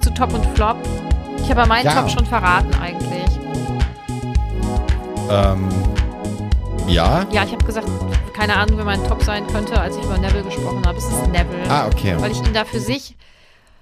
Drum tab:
HH |xxoxxxoxxxoxxxox|xxoxxxoxxxoxxxox|xxoxxxoxxxoxxxox|xxoxxxoxxxoxxxox|
CP |----x-------x---|----x-------x---|----x-------x---|----x-------x---|
BD |o--oo---o--oo---|o--oo---o---o---|o--oo---o--oo---|o--oo---o---o---|

HH |xxoxxxoxxxoxxxox|xxoxxxoxxxoxxxox|
CP |----x-------x---|----x-------x---|
BD |o--oo---o--oo---|o--oo---o---o---|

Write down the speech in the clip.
zu Top und Flop. Ich habe ja meinen Ja. Top schon verraten eigentlich. Ähm, ja. Ja, ich habe gesagt, keine Ahnung, wer mein Top sein könnte, als ich über Neville gesprochen habe. Es ist Neville. Ah, okay. Weil ich ihn da für sich